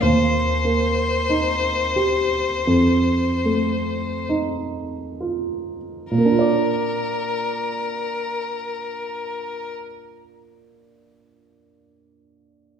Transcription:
0.03 grand piano D#2, violin C5
0.65 grand piano A#3
1.29 grand piano D#4
1.96 grand piano G4
2.67 grand piano F2
3.45 grand piano A3
4.29 grand piano D#4
5.20 grand piano F4
6.11 grand piano A#2, violin A#4
6.18 grand piano A#3
6.25 grand piano D4
6.32 grand piano F4
6.39 grand piano D5

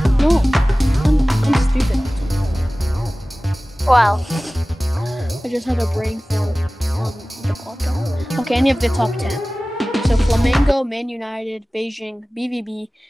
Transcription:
0.05 acid bass A2, kick, cross-stick, closed hi-hat, ride, tambourine, high conga
0.19 acid bass G2, snare, closed hi-hat, tambourine
0.30 analog synth bass A1, acid bass A3, open hi-hat, ride, tambourine
0.44 closed hi-hat, tambourine, high conga
0.55 acid bass A2, kick, clap, closed hi-hat, ride, tambourine
0.69 acid bass A2, cross-stick, closed hi-hat, tambourine
0.80 analog synth bass A1, acid bass G2, open hi-hat, ride, tambourine, high conga
0.94 acid bass E3, closed hi-hat, tambourine
1.05 kick, closed hi-hat, ride, tambourine
1.19 acid bass G2, closed hi-hat, tambourine, high conga
1.30 analog synth bass A2, snare, clap, open hi-hat, ride, tambourine
1.44 acid bass A3, closed hi-hat, tambourine
1.55 acid bass E3, kick, clap, closed hi-hat, ride, tambourine, high conga
1.69 closed hi-hat, tambourine
1.80 analog synth bass A1, acid bass A2, snare, open hi-hat, ride, tambourine
1.94 closed hi-hat, tambourine, high conga
2.05 acid bass E2, tambourine, impact
2.20 tambourine
2.30 acid bass G2, tambourine
2.44 acid bass D2, tambourine
2.55 acid bass E2, tambourine
2.70 tambourine
2.80 acid bass D2, tambourine
2.94 acid bass B2, tambourine
3.05 acid bass E2, tambourine
3.20 tambourine
3.30 tambourine
3.44 acid bass G2, tambourine
3.54 tambourine
3.69 tambourine
3.79 acid bass D2, tambourine
3.94 acid bass B2, tambourine
4.05 acid bass E2, tambourine
4.18 acid bass D2, tambourine
4.30 acid bass E3, tambourine
4.44 tambourine
4.55 acid bass E2, tambourine
4.69 acid bass E2, tambourine
4.80 acid bass D2, tambourine
4.93 acid bass B2, tambourine
5.06 tambourine
5.19 acid bass D2, tambourine
5.30 acid bass D3, tambourine
5.44 tambourine
5.55 tambourine
5.69 acid bass E2, tambourine
5.80 tambourine
5.93 acid bass B2, tambourine
6.04 acid bass E2, tambourine, riser
6.19 tambourine
6.30 acid bass G2, tambourine
6.44 acid bass D2, tambourine
6.55 acid bass E2, tambourine
6.69 tambourine
6.80 acid bass D2, tambourine
6.94 acid bass B2, tambourine
7.05 acid bass E2, tambourine
7.19 tambourine
7.30 tambourine
7.43 acid bass G2, tambourine
7.55 tambourine
7.69 tambourine
7.80 acid bass D2, tambourine
7.94 acid bass B2, tambourine
8.05 acid bass E2, tambourine
8.19 acid bass D2, tambourine
8.30 acid bass E3, tambourine
8.44 tambourine
8.55 acid bass E2, tambourine
8.69 acid bass E2, tambourine
8.80 acid bass D2, tambourine
8.94 acid bass B2, tambourine
9.05 tambourine
9.19 acid bass D2, tambourine
9.30 acid bass D3, tambourine
9.44 tambourine
9.80 snare
9.94 snare
10.05 acid bass E2, kick, closed hi-hat, crash, ride, tambourine, sub drop, high conga
10.19 snare, closed hi-hat, tambourine
10.30 analog synth bass E1, acid bass G2, open hi-hat, ride, tambourine
10.44 acid bass D2, closed hi-hat, tambourine, high conga
10.55 acid bass E2, kick, clap, closed hi-hat, ride, tambourine
10.69 cross-stick, tambourine

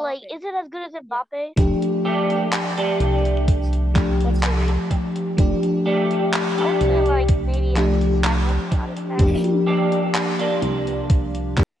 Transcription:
1.56 analog synth bass F1, fm electric piano F3 A3 D4 G4, kick, closed hi-hat
1.82 closed hi-hat
2.05 clean electric guitar A3 D4 G4
2.30 closed hi-hat
2.53 clap, closed hi-hat
2.77 clean electric guitar A3 D4 G4, closed hi-hat
3.00 analog synth bass C2, closed hi-hat
3.25 closed hi-hat
3.48 kick, closed hi-hat
3.73 closed hi-hat
3.94 fm electric piano F3 A3 D4 G4, kick, clap, closed hi-hat
4.21 closed hi-hat
4.43 clap, closed hi-hat
4.68 muted clean electric guitar stroke, closed hi-hat
4.91 muted clean electric guitar stroke, kick, closed hi-hat
5.16 muted clean electric guitar stroke, closed hi-hat
5.37 analog synth bass F1, fm electric piano F3 A3 D4 G4, kick, closed hi-hat
5.63 closed hi-hat
5.86 clean electric guitar A3 D4 G4
6.11 closed hi-hat
6.33 clap, closed hi-hat
6.58 clean electric guitar A3 D4 G4, closed hi-hat
6.81 analog synth bass C2, closed hi-hat
7.06 closed hi-hat
7.28 kick, closed hi-hat
7.54 closed hi-hat
7.75 fm electric piano F3 A3 D4 G4, clap, closed hi-hat
8.01 closed hi-hat
8.24 clap, closed hi-hat
8.49 muted clean electric guitar stroke, closed hi-hat
8.71 muted clean electric guitar stroke, kick, closed hi-hat
8.96 muted clean electric guitar stroke, closed hi-hat
9.18 analog synth bass F1, fm electric piano F3 A#3 D4 G4, kick, closed hi-hat
9.44 closed hi-hat
9.67 clean electric guitar A#3 D4 G4
9.92 closed hi-hat
10.15 clap, closed hi-hat
10.39 clean electric guitar A#3 D4 F4, closed hi-hat
10.62 analog synth bass C2, closed hi-hat
10.87 closed hi-hat
11.10 kick, closed hi-hat
11.35 closed hi-hat
11.56 fm electric piano F3 A#3 D4 G4, kick, clap, closed hi-hat

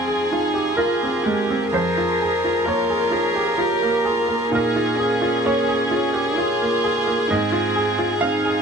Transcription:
Already playing: upright piano F2 C4 F4 G#4 F5, cello C4, violin section G#4
0.08 upright piano G#4
0.31 cello D#4, upright piano F4
0.54 upright piano G4
0.76 cello F4, upright piano F4 A#4
1.03 upright piano C4
1.23 upright piano G#3, cello G4
1.50 upright piano C4
1.72 upright piano F2 C5, cello G#4, violin section A#4
1.97 upright piano F4
2.21 upright piano G#4
2.45 upright piano F4
2.65 upright piano A#3 C#5, cello F4
2.90 upright piano G#4
3.11 upright piano F4, cello G#4
3.35 upright piano G4
3.58 upright piano F4, cello G4
3.83 upright piano A#3
4.05 cello F4, upright piano G#4
4.28 upright piano A#3
4.52 upright piano A#2 A#4, cello D#4, violin section G#4
4.76 upright piano F4
4.97 cello C#4, upright piano G#4
5.22 upright piano F4
5.45 upright piano A#3 C#5
5.68 upright piano G#4
5.91 upright piano F4
6.13 upright piano G4
6.38 cello F4, upright piano F4
6.62 upright piano A#3
6.84 upright piano G#4
7.07 upright piano A#3
7.30 upright piano G#2 D#5, cello C4
7.52 upright piano F4
7.76 upright piano G#4
7.98 upright piano F4
8.21 upright piano C4 F5, cello D#4
8.45 upright piano G#4

